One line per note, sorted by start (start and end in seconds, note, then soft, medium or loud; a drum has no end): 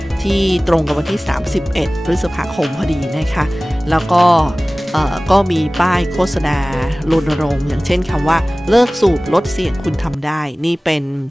0.00 0.30 C#3 loud
0.00 0.49 E3 medium
0.00 0.30 C#4 medium
0.00 0.49 C#5 loud
0.00 closed hi-hat medium
0.10 0.29 C#2 loud
0.10 0.25 B4 medium
0.10 0.29 G#5 medium
0.10 kick loud
0.10 closed hi-hat medium
0.17 closed hi-hat medium
0.23 closed hi-hat soft
0.30 0.58 C#2 loud
0.30 1.26 C#3 medium
0.30 0.45 C#5 medium
0.30 kick loud
0.30 closed hi-hat medium
0.40 closed hi-hat medium
0.49 1.45 E3 medium
0.49 0.64 F#5 medium
0.49 closed hi-hat medium
0.59 1.09 C#2 loud
0.59 kick loud
0.59 closed hi-hat medium
0.69 closed hi-hat medium
0.78 closed hi-hat medium
0.88 1.86 C#4 medium
0.88 1.25 E5 medium
0.88 clap loud
0.88 open hi-hat medium
1.08 1.19 C#3 loud
1.08 1.86 C#5 loud
1.08 clap loud
1.08 closed hi-hat medium
1.17 1.26 C#2 loud
1.17 closed hi-hat medium
1.27 1.46 C#2 loud
1.27 1.86 C#3 medium
1.27 1.42 D#5 medium
1.27 kick loud
1.27 closed hi-hat medium
1.37 closed hi-hat medium
1.46 1.65 C#3 loud
1.46 1.86 E3 medium
1.46 1.83 C#5 medium
1.46 kick loud
1.46 closed hi-hat medium
1.56 closed hi-hat medium
1.66 1.85 C#2 loud
1.66 kick loud
1.66 closed hi-hat medium
1.73 closed hi-hat soft
1.79 closed hi-hat soft
1.85 2.14 A1 loud
1.85 2.82 A2 loud
1.85 2.00 A4 medium
1.85 2.22 A5 loud
1.85 kick loud
1.85 closed hi-hat medium
1.95 closed hi-hat medium
2.05 3.01 C#3 medium
2.05 2.20 F#5 medium
2.05 closed hi-hat medium
2.15 2.52 C#2 loud
2.15 kick loud
2.15 closed hi-hat medium
2.25 2.80 G#5 medium
2.25 closed hi-hat medium
2.34 closed hi-hat medium
2.44 3.41 A3 medium
2.44 2.81 E5 medium
2.44 closed hi-hat medium
2.63 3.61 C#4 medium
2.63 clap loud
2.63 closed hi-hat medium
2.73 closed hi-hat medium
2.83 3.02 E2 loud
2.83 3.40 A2 medium
2.83 2.98 D#5 medium
2.83 3.20 F#5 medium
2.83 kick loud
2.83 closed hi-hat medium
2.93 closed hi-hat medium
3.02 3.59 C#3 medium
3.02 3.17 C#5 medium
3.02 closed hi-hat medium
3.12 closed hi-hat medium
3.22 3.41 A1 loud
3.22 3.37 B4 medium
3.22 3.41 E5 medium
3.22 kick loud
3.22 closed hi-hat medium
3.28 closed hi-hat medium
3.35 closed hi-hat soft
3.41 3.62 A1 loud
3.41 4.37 A2 medium
3.41 3.56 A4 medium
3.41 kick loud
3.41 closed hi-hat medium
3.51 closed hi-hat medium
3.61 4.57 C#3 medium
3.61 3.70 C#3 loud
3.61 3.76 F#5 medium
3.61 closed hi-hat medium
3.71 3.89 A1 loud
3.71 kick loud
3.71 closed hi-hat medium
3.80 closed hi-hat medium
3.90 4.37 A2 loud
3.90 kick loud
3.90 closed hi-hat medium
4.00 4.97 A3 medium
4.00 4.37 E5 medium
4.00 clap loud
4.00 closed hi-hat soft
4.00 open hi-hat medium
4.05 closed hi-hat medium
4.10 closed hi-hat medium
4.14 closed hi-hat medium
4.19 4.97 C#4 loud
4.19 clap loud
4.19 closed hi-hat medium
4.29 closed hi-hat medium
4.39 4.58 C#2 loud
4.39 4.97 A2 medium
4.39 4.54 D#5 medium
4.39 kick loud
4.39 closed hi-hat medium
4.49 closed hi-hat medium
4.58 4.77 A1 loud
4.58 4.97 C#3 medium
4.58 4.95 C#5 medium
4.58 kick loud
4.58 snare medium
4.58 closed hi-hat medium
4.68 snare medium
4.68 closed hi-hat medium
4.78 snare loud
4.78 closed hi-hat medium
4.84 snare medium
4.84 closed hi-hat medium
4.91 closed hi-hat medium
4.97 5.25 F#1 loud
4.97 5.93 F#2 medium
4.97 5.12 F#4 loud
4.97 5.34 G#5 loud
4.97 kick loud
4.97 closed hi-hat medium
5.07 closed hi-hat medium
5.17 6.12 C#3 medium
5.17 5.31 C#5 medium
5.17 closed hi-hat medium
5.26 5.67 F#2 loud
5.26 kick loud
5.26 closed hi-hat medium
5.36 5.91 F#5 medium
5.36 closed hi-hat medium
5.46 closed hi-hat medium
5.56 6.53 A3 medium
5.56 5.92 B4 medium
5.56 closed hi-hat medium
5.65 5.82 A1 loud
5.75 6.73 C#4 loud
5.75 clap loud
5.75 closed hi-hat medium
5.80 5.94 F#2 loud
5.85 closed hi-hat medium
5.95 6.32 F#1 loud
5.95 6.51 F#2 medium
5.95 6.09 A4 medium
5.95 6.31 E5 medium
5.95 kick loud
5.95 closed hi-hat medium
6.04 closed hi-hat medium
6.14 6.71 C#3 medium
6.14 6.29 G#4 medium
6.14 closed hi-hat medium
6.24 closed hi-hat medium
6.34 6.52 F#1 loud
6.34 6.48 F#4 medium
6.34 6.52 G#5 medium
6.34 kick medium
6.34 closed hi-hat medium
6.40 closed hi-hat medium
6.47 closed hi-hat soft
6.53 6.81 F#1 loud
6.53 7.49 F#2 medium
6.53 6.68 F#4 medium
6.53 kick loud
6.53 closed hi-hat medium
6.63 closed hi-hat medium
6.73 7.69 C#3 medium
6.73 6.87 B4 medium
6.73 closed hi-hat medium
6.82 7.33 F#1 loud
6.82 kick loud
6.82 closed hi-hat medium
6.92 closed hi-hat medium
7.02 closed hi-hat medium
7.11 8.09 A3 medium
7.11 7.48 A4 medium
7.11 clap loud
7.11 open hi-hat medium
7.31 7.42 F#2 loud
7.31 8.28 C#4 medium
7.31 clap loud
7.31 closed hi-hat medium
7.41 7.50 F#1 loud
7.41 closed hi-hat medium
7.50 7.69 F#1 loud
7.50 8.07 F#2 medium
7.50 7.65 G#4 medium
7.50 kick loud
7.50 closed hi-hat medium
7.60 closed hi-hat medium
7.70 7.89 F#2 loud
7.70 8.27 C#3 medium
7.70 8.07 F#4 medium
7.70 kick loud
7.70 closed hi-hat medium
7.80 closed hi-hat medium
7.89 8.08 F#1 loud
7.89 kick loud
7.89 closed hi-hat medium
7.96 closed hi-hat soft
8.03 closed hi-hat soft
8.09 8.37 F#1 loud
8.09 9.05 F#2 loud
8.09 8.24 F#4 loud
8.09 8.46 A5 loud
8.09 kick loud
8.09 closed hi-hat medium
8.19 closed hi-hat medium
8.28 9.24 C#3 medium
8.28 8.43 C#5 medium
8.28 closed hi-hat medium
8.38 8.76 A1 loud
8.38 kick loud
8.38 closed hi-hat medium
8.48 9.03 G#5 medium
8.48 closed hi-hat medium
8.58 closed hi-hat medium
8.67 9.65 A3 medium
8.67 9.04 B4 medium
8.67 closed hi-hat medium
8.87 9.84 C#4 loud
8.87 clap loud
8.87 closed hi-hat medium
8.97 closed hi-hat medium
9.06 9.25 C#2 loud
9.06 9.63 F#2 medium
9.06 9.21 A4 medium
9.06 9.43 F#5 medium
9.06 kick loud
9.06 closed hi-hat medium
9.16 closed hi-hat medium
9.26 9.83 C#3 medium
9.26 9.40 G#4 medium
9.26 closed hi-hat medium
9.36 closed hi-hat medium
9.45 9.64 F#1 loud
9.45 9.60 F#4 medium
9.45 9.64 E5 medium
9.45 kick medium
9.45 closed hi-hat medium
9.52 closed hi-hat medium
9.58 closed hi-hat soft
9.65 9.86 F#1 loud
9.65 10.14 F#2 medium
9.65 9.80 F#4 loud
9.65 kick loud
9.65 closed hi-hat medium
9.75 closed hi-hat medium
9.84 9.94 A2 loud
9.84 10.14 C#3 medium
9.84 9.99 B4 medium
9.84 closed hi-hat medium
9.94 10.13 F#1 loud
9.94 kick loud
9.94 closed hi-hat medium
10.04 closed hi-hat medium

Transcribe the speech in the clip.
ที่ตรงกับวันที่ 31 พฤษภาคมพอดีนะคะ แล้วก็ก็มีป้ายโฆษณารณรงค์อย่างเช่นคำว่าเลิกสูบลดเสี่ยงคุณทำได้ นี่เป็น